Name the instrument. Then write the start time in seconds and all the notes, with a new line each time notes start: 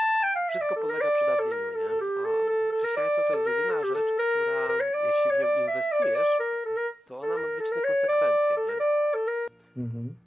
clarinet
Already playing: A5
0.23 G5
0.35 F5
0.49 E5
0.61 D5
0.76 A4
0.89 A#4
1.01 D5
1.39 A4
1.51 A#4
1.71 A4 A#4
1.89 A4
2.01 G4
2.25 A4
2.48 A4
2.72 A4
2.84 A#4
2.97 D5
3.34 A4
3.46 A#4
3.70 A4
3.84 G4
3.95 A4
4.19 A#4
4.69 A#4
4.80 C#5
4.94 D5
5.30 C#5
5.43 D5
5.68 E5
5.92 D5
6.03 C#5
6.15 D5
6.40 A#4
6.65 A4
6.76 A#4
7.23 A4
7.37 A#4
7.60 A4
7.71 A#4
7.84 C#5
8.08 D5
8.57 A4
8.68 A#4
8.80 D5
9.14 A4
9.27 A#4